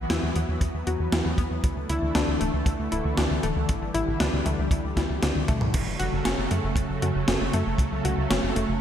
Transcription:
Already playing: analog synth pad E3 F#3 B3
0.10 analog synth bass E2, synth arpeggio sound E4, snare, closed hi-hat
0.23 analog synth bass E2
0.36 analog synth bass E2, synth arpeggio sound B3, closed hi-hat
0.49 analog synth bass E2
0.61 analog synth bass E2, kick, closed hi-hat
0.74 analog synth bass E2
0.87 analog synth bass E2, synth arpeggio sound F#4, closed hi-hat
1.00 analog synth bass E2
1.12 analog synth bass E2, synth arpeggio sound E4, snare, closed hi-hat
1.25 analog synth bass E2
1.38 analog synth bass E2, synth arpeggio sound B3, kick, closed hi-hat
1.51 analog synth bass E2
1.64 analog synth bass D2, analog synth pad D3 E3 A3, kick, closed hi-hat
1.77 analog synth bass D2
1.89 analog synth bass D2, synth arpeggio sound E4, closed hi-hat
2.02 analog synth bass D2
2.15 analog synth bass D2, synth arpeggio sound D4, snare, closed hi-hat
2.28 analog synth bass D2
2.41 analog synth bass D1, synth arpeggio sound A3, closed hi-hat
2.54 analog synth bass D2
2.66 analog synth bass D2, kick, closed hi-hat
2.79 analog synth bass D2
2.92 analog synth bass D1, synth arpeggio sound E4, closed hi-hat
3.05 analog synth bass D2
3.17 analog synth bass D2, synth arpeggio sound D4, snare, closed hi-hat
3.31 analog synth bass D2
3.43 analog synth bass D1, synth arpeggio sound A3, closed hi-hat
3.56 analog synth bass D2
3.69 analog synth bass A1, analog synth pad G3, kick, closed hi-hat
3.82 analog synth bass A1
3.94 analog synth bass A1, synth arpeggio sound E4, closed hi-hat
4.08 analog synth bass A1
4.20 analog synth bass D2, synth arpeggio sound D4, snare, closed hi-hat
4.33 analog synth bass D2
4.46 analog synth bass D2, synth arpeggio sound A3, closed hi-hat
4.59 analog synth bass D2
4.71 analog synth bass D2, kick, closed hi-hat
4.85 analog synth bass D2
4.97 analog synth bass D2, synth arpeggio sound E4, kick, snare, closed hi-hat
5.10 analog synth bass D2
5.23 analog synth bass D2, synth arpeggio sound D4, snare, closed hi-hat
5.35 analog synth bass D2, high tom
5.48 analog synth bass D2, synth arpeggio sound A3, kick, closed hi-hat, mid tom
5.61 analog synth bass D2, mid tom
5.74 analog synth bass F#1, analog synth pad C#3 F#3 A3, kick, closed hi-hat, crash
5.87 analog synth bass F#1
6.00 analog synth bass F#1, synth arpeggio sound F#4, closed hi-hat
6.13 analog synth bass F#1
6.25 analog synth bass F#1, synth arpeggio sound C#4, snare, closed hi-hat
6.38 analog synth bass F#1
6.51 analog synth bass F#2, synth arpeggio sound A3, closed hi-hat
6.64 analog synth bass F#1
6.76 analog synth bass F#1, kick, closed hi-hat
6.90 analog synth bass F#1
7.02 analog synth bass F#2, synth arpeggio sound F#4, closed hi-hat
7.15 analog synth bass F#1
7.28 analog synth bass F#1, synth arpeggio sound C#4, snare, closed hi-hat
7.41 analog synth bass F#1
7.53 analog synth bass F#2, synth arpeggio sound A3, closed hi-hat
7.67 analog synth bass F#1
7.78 analog synth bass C#2, kick, closed hi-hat
7.92 analog synth bass C#2
8.05 analog synth bass C#2, synth arpeggio sound F#4, closed hi-hat
8.18 analog synth bass C#2
8.30 analog synth bass F#1, synth arpeggio sound C#4, snare, closed hi-hat
8.43 analog synth bass F#1
8.56 analog synth bass F#1, synth arpeggio sound A3, closed hi-hat
8.69 analog synth bass F#1

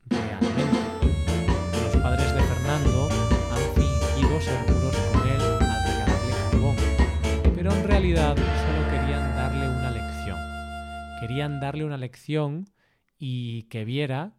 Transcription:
0.11 snare
0.41 snare
0.57 harmonica A4, snare
0.72 snare
1.02 fingered electric bass D2, clean electric guitar D3, harmonica C#5, kick
1.27 fingered electric bass E2, clean electric guitar E3 A3 D4 F4 A4, upright piano A3 D4 F4 A4, closed hi-hat
1.48 fingered electric bass F2, clean electric guitar F3, harmonica D5, kick, cross-stick
1.72 upright piano A3 D4 F4 A4, clean electric guitar A3 D4 F4 A4, closed hi-hat
1.93 fingered electric bass D2, clean electric guitar D3, harmonica F5, kick
2.18 upright piano A3 D4 F4 A4, clean electric guitar A3 D4 F4 A4, closed hi-hat
2.39 fingered electric bass F1, clean electric guitar F2, harmonica C#5, kick, cross-stick
2.64 upright piano A3 D4 F4 A4, clean electric guitar A3 D4 F4 A4, open hi-hat
2.85 fingered electric bass G1, clean electric guitar G2, harmonica D5, kick, hi-hat pedal
3.09 fingered electric bass A1, clean electric guitar A2 A#3 D4 G4 A#4, upright piano A#3 D4 G4 A#4, harmonica D5, closed hi-hat
3.31 fingered electric bass A#1, clean electric guitar A#2, kick, cross-stick
3.55 upright piano A#3 D4 G4 A#4, clean electric guitar A#3 D4 G4 A#4, harmonica C#5, closed hi-hat
3.76 fingered electric bass D2, clean electric guitar D3, upright piano G4 A#4, harmonica D5, kick
4.01 upright piano A#3 D4 G4 A#4, clean electric guitar A#3 D4 G4 A#4, closed hi-hat
4.22 fingered electric bass F1, clean electric guitar F2, harmonica A#4, kick, cross-stick
4.46 upright piano A#3 D4 G4 A#4, clean electric guitar A#3 D4 G4 A#4, closed hi-hat
4.68 fingered electric bass E1, clean electric guitar E2, harmonica D5, kick
4.92 fingered electric bass G1, clean electric guitar G2 A#3 E4 G4 A#4, upright piano A#3 E4 G4 A#4, closed hi-hat
5.13 fingered electric bass A1, clean electric guitar A2, harmonica E5, kick, cross-stick
5.39 clean electric guitar A#3 E4 G4 A#4, upright piano A#3 E4 G4 A#4, closed hi-hat
5.59 fingered electric bass A#1, clean electric guitar A#2, harmonica G5, kick
5.85 clean electric guitar A#3 E4 G4 A#4, upright piano A#3 E4 G4 A#4, closed hi-hat
6.06 fingered electric bass G1, clean electric guitar G2, harmonica D5, kick, cross-stick
6.31 clean electric guitar A#3 E4 G4 A#4, upright piano A#3 E4 G4 A#4, closed hi-hat
6.52 fingered electric bass A1, clean electric guitar A2, harmonica C#5, kick
6.77 fingered electric bass C#2, clean electric guitar C#3 A3 C#4 E4 A4, upright piano A3 C#4 E4 A4, closed hi-hat
6.98 fingered electric bass D2, clean electric guitar D3, kick, cross-stick
7.23 upright piano A3 C#4 E4 A4, clean electric guitar A3 C#4 E4 A4, closed hi-hat
7.44 fingered electric bass E2, clean electric guitar E3, upright piano E4 A4, kick
7.68 upright piano A3 C#4 E4 A4, clean electric guitar A3 C#4 E4 A4, closed hi-hat
7.90 fingered electric bass C#2, clean electric guitar C#3, kick, cross-stick
8.15 upright piano A3 C#4 E4 A4, clean electric guitar A3 C#4 E4 A4, closed hi-hat
8.36 fingered electric bass D2, clean electric guitar A3 D4 F4, upright piano A3 D4 F4 A4, harmonica F5, kick, crash
8.41 clean electric guitar A4

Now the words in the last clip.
realmente. Los padres de Fernando han fingido ser duros con él al regalarle carbón, pero en realidad solo querían darle una lección. Querían darle una lección y que viera